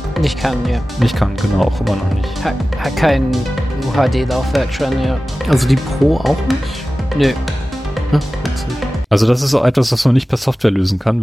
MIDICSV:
0, 0, Header, 1, 5, 480
1, 0, Start_track
1, 0, Key_signature, -3, "minor"
1, 0, Tempo, 487805
1, 159, Time_signature, 4, 2, 24, 8
1, 8899, End_track
2, 0, Start_track
2, 0, Title_t, "Synth pluck"
2, 0, Program_c, 0, 84
2, 41, Note_on_c, 0, 67, 72
2, 129, Note_off_c, 0, 67, 0
2, 159, Note_on_c, 0, 62, 78
2, 275, Note_off_c, 0, 62, 0
2, 281, Note_on_c, 0, 59, 75
2, 369, Note_off_c, 0, 59, 0
2, 639, Note_on_c, 0, 59, 86
2, 730, Note_off_c, 0, 59, 0
2, 761, Note_on_c, 0, 67, 73
2, 849, Note_off_c, 0, 67, 0
2, 879, Note_on_c, 0, 62, 76
2, 995, Note_off_c, 0, 62, 0
2, 1001, Note_on_c, 0, 59, 77
2, 1089, Note_off_c, 0, 59, 0
2, 1359, Note_on_c, 0, 59, 73
2, 1450, Note_off_c, 0, 59, 0
2, 1481, Note_on_c, 0, 67, 77
2, 1569, Note_off_c, 0, 67, 0
2, 1600, Note_on_c, 0, 62, 83
2, 1716, Note_off_c, 0, 62, 0
2, 1721, Note_on_c, 0, 59, 73
2, 1809, Note_off_c, 0, 59, 0
2, 2079, Note_on_c, 0, 59, 75
2, 2170, Note_off_c, 0, 59, 0
2, 2202, Note_on_c, 0, 67, 75
2, 2289, Note_off_c, 0, 67, 0
2, 2319, Note_on_c, 0, 62, 75
2, 2435, Note_off_c, 0, 62, 0
2, 2441, Note_on_c, 0, 59, 79
2, 2529, Note_off_c, 0, 59, 0
2, 2799, Note_on_c, 0, 59, 73
2, 2890, Note_off_c, 0, 59, 0
2, 2921, Note_on_c, 0, 67, 75
2, 3009, Note_off_c, 0, 67, 0
2, 3039, Note_on_c, 0, 62, 79
2, 3155, Note_off_c, 0, 62, 0
2, 3161, Note_on_c, 0, 59, 73
2, 3249, Note_off_c, 0, 59, 0
2, 3279, Note_on_c, 0, 67, 73
2, 3370, Note_off_c, 0, 67, 0
2, 3401, Note_on_c, 0, 71, 99
2, 3489, Note_off_c, 0, 71, 0
2, 3519, Note_on_c, 0, 59, 81
2, 3573, Note_off_c, 0, 59, 0
2, 3641, Note_on_c, 0, 67, 74
2, 3728, Note_off_c, 0, 67, 0
2, 3759, Note_on_c, 0, 62, 69
2, 3850, Note_off_c, 0, 62, 0
2, 3881, Note_on_c, 0, 62, 95
2, 3993, Note_off_c, 0, 62, 0
2, 3999, Note_on_c, 0, 60, 79
2, 4089, Note_off_c, 0, 60, 0
2, 4121, Note_on_c, 0, 67, 73
2, 4208, Note_off_c, 0, 67, 0
2, 4239, Note_on_c, 0, 63, 75
2, 4355, Note_off_c, 0, 63, 0
2, 4361, Note_on_c, 0, 60, 78
2, 4448, Note_off_c, 0, 60, 0
2, 4718, Note_on_c, 0, 60, 78
2, 4809, Note_off_c, 0, 60, 0
2, 4841, Note_on_c, 0, 67, 79
2, 4928, Note_off_c, 0, 67, 0
2, 4959, Note_on_c, 0, 63, 81
2, 5075, Note_off_c, 0, 63, 0
2, 5081, Note_on_c, 0, 60, 75
2, 5169, Note_off_c, 0, 60, 0
2, 5439, Note_on_c, 0, 60, 84
2, 5529, Note_off_c, 0, 60, 0
2, 5561, Note_on_c, 0, 67, 75
2, 5649, Note_off_c, 0, 67, 0
2, 5679, Note_on_c, 0, 63, 75
2, 5795, Note_off_c, 0, 63, 0
2, 5801, Note_on_c, 0, 60, 70
2, 5888, Note_off_c, 0, 60, 0
2, 6159, Note_on_c, 0, 60, 75
2, 6250, Note_off_c, 0, 60, 0
2, 6281, Note_on_c, 0, 67, 75
2, 6369, Note_off_c, 0, 67, 0
2, 6399, Note_on_c, 0, 63, 86
2, 6515, Note_off_c, 0, 63, 0
2, 6521, Note_on_c, 0, 60, 77
2, 6608, Note_off_c, 0, 60, 0
2, 6879, Note_on_c, 0, 60, 79
2, 6969, Note_off_c, 0, 60, 0
2, 7001, Note_on_c, 0, 67, 76
2, 7089, Note_off_c, 0, 67, 0
2, 7119, Note_on_c, 0, 63, 76
2, 7235, Note_off_c, 0, 63, 0
2, 7241, Note_on_c, 0, 60, 73
2, 7328, Note_off_c, 0, 60, 0
2, 7599, Note_on_c, 0, 60, 72
2, 7690, Note_off_c, 0, 60, 0
2, 7721, Note_on_c, 0, 67, 70
2, 7809, Note_off_c, 0, 67, 0
2, 7839, Note_on_c, 0, 62, 78
2, 7955, Note_off_c, 0, 62, 0
2, 7961, Note_on_c, 0, 59, 76
2, 8049, Note_off_c, 0, 59, 0
2, 8319, Note_on_c, 0, 59, 83
2, 8410, Note_off_c, 0, 59, 0
2, 8441, Note_on_c, 0, 67, 75
2, 8529, Note_off_c, 0, 67, 0
2, 8559, Note_on_c, 0, 62, 78
2, 8675, Note_off_c, 0, 62, 0
2, 8681, Note_on_c, 0, 59, 77
2, 8769, Note_off_c, 0, 59, 0
2, 8899, End_track
3, 0, Start_track
3, 0, Title_t, "Ambient pad"
3, 0, Program_c, 1, 92
3, 0, Note_on_c, 1, 48, 80
3, 0, Note_on_c, 1, 51, 72
3, 0, Note_on_c, 1, 55, 75
3, 0, Note_on_c, 1, 65, 73
3, 0, Note_on_c, 1, 67, 85
3, 120, Note_off_c, 1, 67, 0
3, 121, Note_off_c, 1, 48, 0
3, 121, Note_off_c, 1, 51, 0
3, 140, Note_off_c, 1, 65, 0
3, 159, Note_on_c, 1, 47, 81
3, 159, Note_on_c, 1, 50, 75
3, 159, Note_on_c, 1, 62, 70
3, 159, Note_on_c, 1, 67, 86
3, 3960, Note_off_c, 1, 55, 0
3, 3961, Note_off_c, 1, 47, 0
3, 3961, Note_off_c, 1, 50, 0
3, 3961, Note_off_c, 1, 62, 0
3, 3999, Note_on_c, 1, 51, 70
3, 3999, Note_on_c, 1, 63, 72
3, 4000, Note_on_c, 1, 48, 77
3, 4000, Note_on_c, 1, 55, 74
3, 7801, Note_off_c, 1, 48, 0
3, 7801, Note_off_c, 1, 51, 0
3, 7801, Note_off_c, 1, 63, 0
3, 7839, Note_on_c, 1, 47, 79
3, 7839, Note_on_c, 1, 50, 72
3, 7839, Note_on_c, 1, 62, 76
3, 8899, Note_off_c, 1, 47, 0
3, 8899, Note_off_c, 1, 50, 0
3, 8899, Note_off_c, 1, 55, 0
3, 8899, Note_off_c, 1, 62, 0
3, 8899, Note_off_c, 1, 67, 0
3, 8899, End_track
4, 0, Start_track
4, 0, Title_t, "Analog synth bass"
4, 0, Program_c, 2, 38
4, 41, Note_on_c, 2, 31, 85
4, 116, Note_off_c, 2, 31, 0
4, 399, Note_on_c, 2, 31, 93
4, 476, Note_off_c, 2, 31, 0
4, 521, Note_on_c, 2, 31, 81
4, 596, Note_off_c, 2, 31, 0
4, 761, Note_on_c, 2, 31, 71
4, 836, Note_off_c, 2, 31, 0
4, 1001, Note_on_c, 2, 31, 77
4, 1076, Note_off_c, 2, 31, 0
4, 1359, Note_on_c, 2, 43, 90
4, 1436, Note_off_c, 2, 43, 0
4, 1481, Note_on_c, 2, 31, 78
4, 1556, Note_off_c, 2, 31, 0
4, 1721, Note_on_c, 2, 31, 73
4, 1796, Note_off_c, 2, 31, 0
4, 1961, Note_on_c, 2, 43, 80
4, 2036, Note_off_c, 2, 43, 0
4, 2319, Note_on_c, 2, 31, 90
4, 2396, Note_off_c, 2, 31, 0
4, 2441, Note_on_c, 2, 31, 78
4, 2516, Note_off_c, 2, 31, 0
4, 2681, Note_on_c, 2, 31, 72
4, 2756, Note_off_c, 2, 31, 0
4, 2921, Note_on_c, 2, 31, 80
4, 2996, Note_off_c, 2, 31, 0
4, 3279, Note_on_c, 2, 43, 91
4, 3356, Note_off_c, 2, 43, 0
4, 3401, Note_on_c, 2, 31, 76
4, 3476, Note_off_c, 2, 31, 0
4, 3641, Note_on_c, 2, 31, 71
4, 3716, Note_off_c, 2, 31, 0
4, 3881, Note_on_c, 2, 43, 80
4, 3956, Note_off_c, 2, 43, 0
4, 4239, Note_on_c, 2, 36, 92
4, 4316, Note_off_c, 2, 36, 0
4, 4361, Note_on_c, 2, 36, 82
4, 4436, Note_off_c, 2, 36, 0
4, 4601, Note_on_c, 2, 36, 72
4, 4676, Note_off_c, 2, 36, 0
4, 4841, Note_on_c, 2, 36, 80
4, 4916, Note_off_c, 2, 36, 0
4, 5199, Note_on_c, 2, 31, 92
4, 5276, Note_off_c, 2, 31, 0
4, 5321, Note_on_c, 2, 36, 77
4, 5396, Note_off_c, 2, 36, 0
4, 5561, Note_on_c, 2, 36, 75
4, 5636, Note_off_c, 2, 36, 0
4, 5801, Note_on_c, 2, 31, 83
4, 5876, Note_off_c, 2, 31, 0
4, 6159, Note_on_c, 2, 36, 92
4, 6236, Note_off_c, 2, 36, 0
4, 6281, Note_on_c, 2, 36, 80
4, 6356, Note_off_c, 2, 36, 0
4, 6521, Note_on_c, 2, 36, 74
4, 6596, Note_off_c, 2, 36, 0
4, 6761, Note_on_c, 2, 36, 77
4, 6836, Note_off_c, 2, 36, 0
4, 7119, Note_on_c, 2, 31, 91
4, 7196, Note_off_c, 2, 31, 0
4, 7241, Note_on_c, 2, 36, 77
4, 7316, Note_off_c, 2, 36, 0
4, 7481, Note_on_c, 2, 36, 75
4, 7556, Note_off_c, 2, 36, 0
4, 7721, Note_on_c, 2, 31, 84
4, 7796, Note_off_c, 2, 31, 0
4, 8079, Note_on_c, 2, 31, 91
4, 8156, Note_off_c, 2, 31, 0
4, 8201, Note_on_c, 2, 31, 83
4, 8276, Note_off_c, 2, 31, 0
4, 8441, Note_on_c, 2, 31, 74
4, 8516, Note_off_c, 2, 31, 0
4, 8682, Note_on_c, 2, 31, 76
4, 8756, Note_off_c, 2, 31, 0
4, 8899, End_track
5, 0, Start_track
5, 0, Title_t, "Drums"
5, 42, Note_on_c, 9, 42, 32
5, 140, Note_off_c, 9, 42, 0
5, 159, Note_on_c, 9, 36, 116
5, 159, Note_on_c, 9, 37, 72
5, 159, Note_on_c, 9, 42, 41
5, 258, Note_off_c, 9, 36, 0
5, 258, Note_off_c, 9, 37, 0
5, 258, Note_off_c, 9, 42, 0
5, 399, Note_on_c, 9, 46, 109
5, 498, Note_off_c, 9, 46, 0
5, 521, Note_on_c, 9, 37, 48
5, 521, Note_on_c, 9, 42, 32
5, 620, Note_off_c, 9, 37, 0
5, 620, Note_off_c, 9, 42, 0
5, 639, Note_on_c, 9, 36, 127
5, 640, Note_on_c, 9, 42, 43
5, 738, Note_off_c, 9, 36, 0
5, 738, Note_off_c, 9, 42, 0
5, 761, Note_on_c, 9, 42, 28
5, 860, Note_off_c, 9, 42, 0
5, 879, Note_on_c, 9, 46, 91
5, 978, Note_off_c, 9, 46, 0
5, 1001, Note_on_c, 9, 37, 71
5, 1001, Note_on_c, 9, 42, 33
5, 1100, Note_off_c, 9, 37, 0
5, 1100, Note_off_c, 9, 42, 0
5, 1119, Note_on_c, 9, 36, 125
5, 1120, Note_on_c, 9, 42, 43
5, 1218, Note_off_c, 9, 36, 0
5, 1218, Note_off_c, 9, 42, 0
5, 1359, Note_on_c, 9, 37, 50
5, 1359, Note_on_c, 9, 46, 111
5, 1458, Note_off_c, 9, 37, 0
5, 1458, Note_off_c, 9, 46, 0
5, 1482, Note_on_c, 9, 42, 30
5, 1580, Note_off_c, 9, 42, 0
5, 1599, Note_on_c, 9, 36, 118
5, 1600, Note_on_c, 9, 42, 42
5, 1698, Note_off_c, 9, 36, 0
5, 1698, Note_off_c, 9, 42, 0
5, 1722, Note_on_c, 9, 42, 29
5, 1820, Note_off_c, 9, 42, 0
5, 1839, Note_on_c, 9, 37, 68
5, 1839, Note_on_c, 9, 46, 92
5, 1938, Note_off_c, 9, 37, 0
5, 1938, Note_off_c, 9, 46, 0
5, 1962, Note_on_c, 9, 42, 30
5, 2060, Note_off_c, 9, 42, 0
5, 2079, Note_on_c, 9, 36, 115
5, 2079, Note_on_c, 9, 42, 41
5, 2178, Note_off_c, 9, 36, 0
5, 2178, Note_off_c, 9, 42, 0
5, 2202, Note_on_c, 9, 37, 53
5, 2202, Note_on_c, 9, 42, 29
5, 2300, Note_off_c, 9, 37, 0
5, 2300, Note_off_c, 9, 42, 0
5, 2319, Note_on_c, 9, 46, 108
5, 2418, Note_off_c, 9, 46, 0
5, 2441, Note_on_c, 9, 42, 30
5, 2540, Note_off_c, 9, 42, 0
5, 2559, Note_on_c, 9, 36, 121
5, 2560, Note_on_c, 9, 42, 41
5, 2658, Note_off_c, 9, 36, 0
5, 2658, Note_off_c, 9, 42, 0
5, 2681, Note_on_c, 9, 37, 69
5, 2681, Note_on_c, 9, 42, 28
5, 2780, Note_off_c, 9, 37, 0
5, 2780, Note_off_c, 9, 42, 0
5, 2799, Note_on_c, 9, 46, 93
5, 2898, Note_off_c, 9, 46, 0
5, 2922, Note_on_c, 9, 42, 31
5, 3020, Note_off_c, 9, 42, 0
5, 3039, Note_on_c, 9, 36, 119
5, 3039, Note_on_c, 9, 37, 48
5, 3039, Note_on_c, 9, 42, 40
5, 3138, Note_off_c, 9, 36, 0
5, 3138, Note_off_c, 9, 37, 0
5, 3138, Note_off_c, 9, 42, 0
5, 3279, Note_on_c, 9, 46, 106
5, 3378, Note_off_c, 9, 46, 0
5, 3401, Note_on_c, 9, 42, 30
5, 3500, Note_off_c, 9, 42, 0
5, 3519, Note_on_c, 9, 36, 118
5, 3519, Note_on_c, 9, 37, 73
5, 3519, Note_on_c, 9, 42, 40
5, 3617, Note_off_c, 9, 37, 0
5, 3617, Note_off_c, 9, 42, 0
5, 3618, Note_off_c, 9, 36, 0
5, 3641, Note_on_c, 9, 42, 28
5, 3740, Note_off_c, 9, 42, 0
5, 3759, Note_on_c, 9, 46, 86
5, 3858, Note_off_c, 9, 46, 0
5, 3881, Note_on_c, 9, 37, 49
5, 3881, Note_on_c, 9, 42, 30
5, 3980, Note_off_c, 9, 37, 0
5, 3980, Note_off_c, 9, 42, 0
5, 3999, Note_on_c, 9, 36, 110
5, 3999, Note_on_c, 9, 37, 53
5, 3999, Note_on_c, 9, 42, 40
5, 4097, Note_off_c, 9, 37, 0
5, 4097, Note_off_c, 9, 42, 0
5, 4098, Note_off_c, 9, 36, 0
5, 4239, Note_on_c, 9, 46, 104
5, 4338, Note_off_c, 9, 46, 0
5, 4361, Note_on_c, 9, 42, 32
5, 4459, Note_off_c, 9, 42, 0
5, 4479, Note_on_c, 9, 26, 96
5, 4479, Note_on_c, 9, 36, 120
5, 4479, Note_on_c, 9, 37, 77
5, 4479, Note_on_c, 9, 42, 42
5, 4577, Note_off_c, 9, 26, 0
5, 4577, Note_off_c, 9, 37, 0
5, 4577, Note_off_c, 9, 42, 0
5, 4578, Note_off_c, 9, 36, 0
5, 4601, Note_on_c, 9, 42, 29
5, 4699, Note_off_c, 9, 42, 0
5, 4719, Note_on_c, 9, 46, 86
5, 4817, Note_off_c, 9, 46, 0
5, 4841, Note_on_c, 9, 37, 51
5, 4841, Note_on_c, 9, 42, 30
5, 4939, Note_off_c, 9, 37, 0
5, 4939, Note_off_c, 9, 42, 0
5, 4959, Note_on_c, 9, 36, 112
5, 4959, Note_on_c, 9, 42, 42
5, 5057, Note_off_c, 9, 42, 0
5, 5058, Note_off_c, 9, 36, 0
5, 5199, Note_on_c, 9, 46, 109
5, 5297, Note_off_c, 9, 46, 0
5, 5321, Note_on_c, 9, 37, 75
5, 5321, Note_on_c, 9, 42, 32
5, 5419, Note_off_c, 9, 37, 0
5, 5419, Note_off_c, 9, 42, 0
5, 5439, Note_on_c, 9, 26, 97
5, 5439, Note_on_c, 9, 36, 115
5, 5439, Note_on_c, 9, 42, 40
5, 5537, Note_off_c, 9, 26, 0
5, 5537, Note_off_c, 9, 42, 0
5, 5538, Note_off_c, 9, 36, 0
5, 5561, Note_on_c, 9, 42, 29
5, 5659, Note_off_c, 9, 42, 0
5, 5679, Note_on_c, 9, 37, 51
5, 5679, Note_on_c, 9, 46, 84
5, 5777, Note_off_c, 9, 37, 0
5, 5777, Note_off_c, 9, 46, 0
5, 5801, Note_on_c, 9, 42, 31
5, 5900, Note_off_c, 9, 42, 0
5, 5919, Note_on_c, 9, 36, 108
5, 5919, Note_on_c, 9, 42, 42
5, 6018, Note_off_c, 9, 36, 0
5, 6018, Note_off_c, 9, 42, 0
5, 6159, Note_on_c, 9, 37, 81
5, 6159, Note_on_c, 9, 46, 97
5, 6258, Note_off_c, 9, 37, 0
5, 6258, Note_off_c, 9, 46, 0
5, 6282, Note_on_c, 9, 42, 33
5, 6380, Note_off_c, 9, 42, 0
5, 6399, Note_on_c, 9, 36, 113
5, 6400, Note_on_c, 9, 26, 102
5, 6400, Note_on_c, 9, 42, 42
5, 6498, Note_off_c, 9, 26, 0
5, 6498, Note_off_c, 9, 36, 0
5, 6498, Note_off_c, 9, 42, 0
5, 6522, Note_on_c, 9, 37, 52
5, 6522, Note_on_c, 9, 42, 29
5, 6620, Note_off_c, 9, 37, 0
5, 6620, Note_off_c, 9, 42, 0
5, 6639, Note_on_c, 9, 46, 89
5, 6738, Note_off_c, 9, 46, 0
5, 6762, Note_on_c, 9, 42, 32
5, 6860, Note_off_c, 9, 42, 0
5, 6879, Note_on_c, 9, 36, 109
5, 6879, Note_on_c, 9, 42, 42
5, 6978, Note_off_c, 9, 36, 0
5, 6978, Note_off_c, 9, 42, 0
5, 7001, Note_on_c, 9, 37, 83
5, 7100, Note_off_c, 9, 37, 0
5, 7119, Note_on_c, 9, 46, 104
5, 7218, Note_off_c, 9, 46, 0
5, 7241, Note_on_c, 9, 42, 33
5, 7340, Note_off_c, 9, 42, 0
5, 7359, Note_on_c, 9, 26, 96
5, 7359, Note_on_c, 9, 36, 110
5, 7359, Note_on_c, 9, 37, 50
5, 7359, Note_on_c, 9, 42, 44
5, 7458, Note_off_c, 9, 26, 0
5, 7458, Note_off_c, 9, 36, 0
5, 7458, Note_off_c, 9, 37, 0
5, 7458, Note_off_c, 9, 42, 0
5, 7481, Note_on_c, 9, 42, 30
5, 7580, Note_off_c, 9, 42, 0
5, 7599, Note_on_c, 9, 46, 78
5, 7697, Note_off_c, 9, 46, 0
5, 7721, Note_on_c, 9, 42, 32
5, 7820, Note_off_c, 9, 42, 0
5, 7839, Note_on_c, 9, 36, 106
5, 7839, Note_on_c, 9, 37, 82
5, 7839, Note_on_c, 9, 42, 44
5, 7938, Note_off_c, 9, 36, 0
5, 7938, Note_off_c, 9, 37, 0
5, 7938, Note_off_c, 9, 42, 0
5, 8079, Note_on_c, 9, 46, 99
5, 8178, Note_off_c, 9, 46, 0
5, 8201, Note_on_c, 9, 37, 54
5, 8201, Note_on_c, 9, 42, 35
5, 8300, Note_off_c, 9, 37, 0
5, 8300, Note_off_c, 9, 42, 0
5, 8319, Note_on_c, 9, 26, 105
5, 8319, Note_on_c, 9, 36, 114
5, 8319, Note_on_c, 9, 42, 46
5, 8418, Note_off_c, 9, 26, 0
5, 8418, Note_off_c, 9, 36, 0
5, 8418, Note_off_c, 9, 42, 0
5, 8441, Note_on_c, 9, 42, 29
5, 8540, Note_off_c, 9, 42, 0
5, 8559, Note_on_c, 9, 46, 85
5, 8658, Note_off_c, 9, 46, 0
5, 8682, Note_on_c, 9, 37, 84
5, 8682, Note_on_c, 9, 42, 35
5, 8780, Note_off_c, 9, 37, 0
5, 8780, Note_off_c, 9, 42, 0
5, 8799, Note_on_c, 9, 36, 106
5, 8800, Note_on_c, 9, 42, 44
5, 8898, Note_off_c, 9, 36, 0
5, 8898, Note_off_c, 9, 42, 0
5, 8899, End_track
0, 0, End_of_file